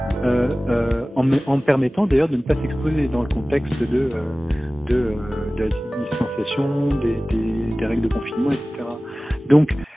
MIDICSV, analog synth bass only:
0, 0, Header, 1, 2, 480
1, 0, Start_track
1, 0, Key_signature, 1, "minor"
1, 0, Tempo, 800000
1, 64, Time_signature, 6, 3, 24, 8
1, 5906, End_track
2, 0, Start_track
2, 0, Title_t, "Analog synth bass"
2, 0, Program_c, 0, 38
2, 70, Note_on_c, 0, 31, 113
2, 523, Note_off_c, 0, 31, 0
2, 552, Note_on_c, 0, 36, 51
2, 598, Note_off_c, 0, 36, 0
2, 1509, Note_on_c, 0, 36, 117
2, 1962, Note_off_c, 0, 36, 0
2, 1990, Note_on_c, 0, 38, 88
2, 2443, Note_off_c, 0, 38, 0
2, 2475, Note_on_c, 0, 40, 101
2, 2708, Note_on_c, 0, 38, 92
2, 2717, Note_off_c, 0, 40, 0
2, 2922, Note_off_c, 0, 38, 0
2, 2949, Note_on_c, 0, 28, 106
2, 3402, Note_off_c, 0, 28, 0
2, 3431, Note_on_c, 0, 31, 43
2, 3478, Note_off_c, 0, 31, 0
2, 4147, Note_on_c, 0, 31, 74
2, 4362, Note_off_c, 0, 31, 0
2, 4389, Note_on_c, 0, 33, 105
2, 4842, Note_off_c, 0, 33, 0
2, 4872, Note_on_c, 0, 33, 42
2, 4918, Note_off_c, 0, 33, 0
2, 5830, Note_on_c, 0, 31, 111
2, 5906, Note_off_c, 0, 31, 0
2, 5906, End_track
0, 0, End_of_file